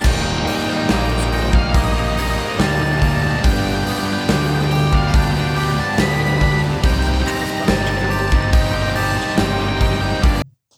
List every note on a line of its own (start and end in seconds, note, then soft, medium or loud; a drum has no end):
0.00 0.86 D#2 medium
0.00 1.32 G4 medium
0.00 3.41 A#4 medium
0.00 10.42 G5 loud
0.00 0.06 A5 medium
0.00 crash loud
0.04 0.42 D#1 medium
0.04 0.88 A#2 loud
0.04 0.45 D#3 loud
0.04 0.47 G3 loud
0.04 0.48 A#3 loud
0.04 3.41 D#4 medium
0.04 0.49 D#4 loud
0.04 3.41 D#5 medium
0.04 0.14 G5 medium
0.04 kick loud
0.14 0.22 G5 medium
0.22 0.30 G5 medium
0.32 0.38 G5 medium
0.39 0.45 G5 medium
0.46 0.69 D#3 medium
0.46 0.68 G3 medium
0.46 0.67 A#3 medium
0.46 0.54 G5 medium
0.46 open hi-hat medium
0.50 0.66 D#4 medium
0.55 0.62 G5 medium
0.62 0.69 G5 medium
0.67 0.88 D#3 medium
0.67 0.89 G3 medium
0.67 0.90 A#3 medium
0.67 0.90 D#4 medium
0.67 0.77 G5 medium
0.78 0.86 G5 medium
0.87 2.37 A#1 loud
0.87 1.73 D#2 loud
0.87 1.74 A#2 loud
0.87 1.28 D#3 loud
0.87 1.29 G3 loud
0.87 1.29 A#3 loud
0.87 1.29 D#4 loud
0.87 0.98 G5 loud
0.87 snare loud
0.87 open hi-hat medium
0.99 1.05 G5 medium
1.06 1.31 D#4 medium
1.06 1.12 G5 medium
1.10 1.30 D#3 medium
1.10 1.31 G3 medium
1.10 1.30 A#3 medium
1.10 1.20 G5 medium
1.20 1.27 G5 medium
1.28 1.34 G5 medium
1.28 muted distorted electric guitar stroke medium
1.32 2.15 D#4 medium
1.32 1.42 G5 medium
1.32 open hi-hat medium
1.42 1.50 G5 medium
1.51 1.95 G3 medium
1.51 1.94 A#3 medium
1.51 1.92 D#4 medium
1.51 kick loud
1.55 1.96 D#3 medium
1.55 1.74 F5 medium
1.74 3.00 A#3 medium
1.74 1.84 D#5 medium
1.74 kick loud
1.74 open hi-hat medium
1.85 1.91 D#5 medium
1.92 2.17 G3 medium
1.92 2.17 A#3 medium
1.92 2.17 D#4 medium
1.92 1.99 D#5 medium
1.97 2.14 D#3 medium
1.97 2.07 D#5 medium
2.08 2.15 D#5 medium
2.15 2.58 D#3 medium
2.15 2.59 G3 medium
2.15 2.59 A#3 medium
2.15 2.60 D#4 medium
2.15 2.22 D#5 medium
2.15 open hi-hat medium
2.22 2.30 D#5 medium
2.30 2.38 D#5 medium
2.37 2.58 D#3 medium
2.37 2.59 G3 medium
2.37 2.59 A#3 medium
2.37 2.60 D#4 medium
2.37 2.60 D#5 loud
2.57 3.33 D2 loud
2.57 3.22 D#2 loud
2.57 3.23 A#2 loud
2.57 2.81 D#3 medium
2.57 2.80 G3 loud
2.57 2.79 A#3 loud
2.57 2.78 D#4 loud
2.57 2.67 A5 loud
2.57 snare loud
2.57 open hi-hat medium
2.68 2.75 A5 medium
2.75 2.83 A5 medium
2.79 3.00 D#3 medium
2.79 3.02 G3 medium
2.79 3.01 A#3 medium
2.79 3.03 D#4 medium
2.83 2.91 A5 medium
2.92 2.99 A5 medium
3.00 3.24 D#3 medium
3.00 3.24 G3 medium
3.00 3.22 A#3 medium
3.00 3.08 A5 medium
3.00 kick medium
3.00 open hi-hat medium
3.04 3.20 D#4 medium
3.08 3.15 A5 medium
3.16 3.22 A5 medium
3.21 3.45 G3 medium
3.21 3.42 A#3 medium
3.21 3.41 D#4 medium
3.21 3.30 A5 medium
3.26 3.43 D#3 medium
3.31 3.38 A5 medium
3.39 3.44 A5 medium
3.44 3.81 G1 loud
3.44 4.28 G2 loud
3.44 4.29 D3 loud
3.44 3.86 G3 loud
3.44 3.87 B3 loud
3.44 3.88 D4 loud
3.44 6.80 F4 medium
3.44 3.90 G4 loud
3.44 6.80 B4 medium
3.44 6.80 D5 medium
3.44 3.51 G5 loud
3.44 kick loud
3.44 open hi-hat loud
3.52 3.59 G5 medium
3.59 3.67 G5 medium
3.67 3.75 G5 medium
3.75 3.82 G5 loud
3.83 4.11 G3 medium
3.83 3.90 G5 medium
3.83 open hi-hat medium
3.88 4.09 B3 medium
3.88 4.08 D4 medium
3.88 4.07 G4 medium
3.88 3.98 G5 loud
3.98 4.05 G5 medium
4.06 4.31 D4 medium
4.06 4.32 G4 medium
4.06 4.13 G5 medium
4.10 4.30 G3 medium
4.10 4.30 B3 medium
4.10 4.21 G5 medium
4.21 4.29 G5 medium
4.29 5.77 D2 medium
4.29 5.14 G2 loud
4.29 5.14 D3 loud
4.29 4.72 G3 loud
4.29 4.71 B3 loud
4.29 4.71 D4 loud
4.29 4.73 G4 loud
4.29 4.38 G5 loud
4.29 snare loud
4.29 open hi-hat medium
4.38 4.46 G5 medium
4.47 4.70 D4 medium
4.47 4.71 G4 medium
4.47 4.54 G5 loud
4.51 4.70 G3 medium
4.51 4.70 B3 medium
4.51 4.62 G5 medium
4.62 4.70 G5 loud
4.71 5.57 G4 medium
4.71 4.79 G5 medium
4.71 muted distorted electric guitar stroke medium
4.71 open hi-hat medium
4.80 4.87 G5 medium
4.87 4.96 G5 medium
4.92 5.37 G3 medium
4.92 5.35 B3 medium
4.92 5.35 D4 medium
4.92 5.34 G4 medium
4.92 5.13 F5 loud
4.92 kick loud
5.14 6.39 D4 medium
5.14 5.24 G5 loud
5.14 kick loud
5.14 open hi-hat medium
5.24 5.32 G5 medium
5.32 5.57 D4 medium
5.32 5.58 G4 medium
5.32 5.39 G5 loud
5.37 5.55 G3 medium
5.37 5.55 B3 medium
5.37 5.47 G5 medium
5.47 5.55 G5 loud
5.55 5.98 G3 medium
5.55 5.98 B3 loud
5.55 5.99 D4 medium
5.55 6.00 G4 medium
5.55 5.63 G5 medium
5.55 open hi-hat medium
5.64 5.71 G5 medium
5.72 5.79 G5 medium
5.77 5.99 G3 medium
5.77 5.98 B3 medium
5.77 5.99 D4 medium
5.77 6.00 G4 medium
5.77 5.99 A5 loud
5.97 6.72 D2 loud
5.97 6.61 G2 loud
5.97 6.62 D3 loud
5.97 6.22 G3 loud
5.97 6.20 B3 loud
5.97 6.19 D4 loud
5.97 6.18 G4 loud
5.97 6.06 B5 loud
5.97 snare loud
5.97 open hi-hat loud
6.07 6.14 B5 medium
6.14 6.21 B5 loud
6.19 6.39 G3 medium
6.19 6.40 B3 medium
6.19 6.40 D4 medium
6.19 6.42 G4 medium
6.19 6.29 B5 medium
6.29 6.36 B5 loud
6.37 6.62 G3 medium
6.37 6.43 B5 medium
6.41 6.61 B3 medium
6.41 6.59 D4 loud
6.41 6.59 G4 medium
6.41 6.51 B5 loud
6.41 kick medium
6.41 open hi-hat medium
6.52 6.60 B5 medium
6.59 6.82 G3 medium
6.59 6.81 B3 medium
6.59 6.80 D4 medium
6.59 6.84 G4 medium
6.81 7.21 C2 loud
6.81 7.64 C3 loud
6.81 7.24 G3 loud
6.81 7.24 C4 loud
6.81 7.26 D#4 loud
6.81 10.20 D#4 medium
6.81 7.27 G4 loud
6.81 10.42 A#4 medium
6.81 10.20 C5 medium
6.81 kick loud
6.81 open hi-hat medium
6.85 6.92 G5 loud
6.93 6.99 G5 medium
6.99 7.06 G5 loud
7.07 7.13 G5 medium
7.14 7.21 G5 medium
7.22 7.66 G3 medium
7.22 7.48 C4 medium
7.22 7.29 G5 medium
7.26 7.47 D#4 medium
7.26 7.45 G4 medium
7.26 7.34 A#5 loud
7.26 open hi-hat medium
7.35 7.41 A#5 medium
7.42 7.69 G4 medium
7.42 7.49 A#5 loud
7.48 7.66 C4 medium
7.48 7.68 D#4 medium
7.48 7.58 A#5 medium
7.58 7.66 A#5 loud
7.66 9.16 G1 loud
7.66 8.52 C3 loud
7.66 8.09 G3 loud
7.66 8.09 C4 loud
7.66 8.09 D#4 loud
7.66 8.10 G4 loud
7.66 7.75 A5 loud
7.66 snare loud
7.66 open hi-hat medium
7.76 7.82 A5 medium
7.83 7.89 A5 loud
7.88 8.10 C4 medium
7.88 8.10 D#4 medium
7.88 8.11 G4 medium
7.88 7.97 A5 medium
7.97 8.04 A5 loud
8.04 8.12 A5 medium
8.10 8.95 G4 medium
8.10 8.19 A5 loud
8.10 muted distorted electric guitar stroke medium
8.10 open hi-hat medium
8.20 8.27 A5 medium
8.28 8.72 G4 medium
8.28 8.34 A5 loud
8.32 8.75 C4 medium
8.32 8.74 D#4 medium
8.32 8.41 A5 medium
8.32 kick loud
8.41 8.48 A5 medium
8.53 9.79 D#4 medium
8.53 8.60 G5 loud
8.53 kick loud
8.53 open hi-hat medium
8.61 8.66 G5 medium
8.67 8.74 G5 loud
8.73 8.93 C4 medium
8.73 8.95 D#4 medium
8.73 8.96 G4 medium
8.73 8.82 G5 medium
8.82 8.89 G5 medium
8.90 9.37 G3 medium
8.90 8.95 G5 medium
8.94 9.37 C4 medium
8.94 9.38 D#4 medium
8.94 9.40 G4 medium
8.94 9.02 A5 loud
8.94 open hi-hat medium
9.03 9.10 A5 medium
9.11 9.17 A5 loud
9.17 9.38 C4 medium
9.17 9.38 D#4 medium
9.17 9.39 G4 medium
9.17 9.23 A5 medium
9.24 9.31 A5 loud
9.32 10.01 C3 loud
9.32 9.37 A5 medium
9.37 10.12 G1 loud
9.37 9.79 G3 loud
9.37 9.60 C4 loud
9.37 9.59 D#4 loud
9.37 9.57 G4 loud
9.37 9.45 G5 loud
9.37 snare loud
9.37 open hi-hat medium
9.46 9.53 G5 medium
9.54 9.62 G5 medium
9.58 9.80 C4 medium
9.58 9.81 D#4 medium
9.58 9.82 G4 medium
9.62 9.68 G5 medium
9.69 9.77 G5 medium
9.78 10.22 G3 medium
9.78 10.03 C4 medium
9.78 9.86 G5 medium
9.78 kick medium
9.78 open hi-hat medium
9.82 10.02 D#4 medium
9.82 10.00 G4 medium
9.86 9.93 G5 medium
9.93 10.01 G5 medium
10.01 10.22 C4 medium
10.01 10.21 D#4 medium
10.01 10.25 G4 medium
10.01 10.09 G5 medium
10.09 10.17 G5 medium
10.17 10.25 G5 medium
10.22 10.42 G1 loud
10.22 10.42 G2 loud
10.22 10.42 D3 loud
10.22 10.42 G3 loud
10.22 10.42 A#3 loud
10.22 10.42 D4 loud
10.22 10.42 F4 medium
10.22 10.42 G4 loud
10.22 10.30 D5 medium
10.22 10.42 D5 medium
10.22 kick loud
10.22 open hi-hat medium
10.30 10.35 D5 medium
10.36 10.42 D5 medium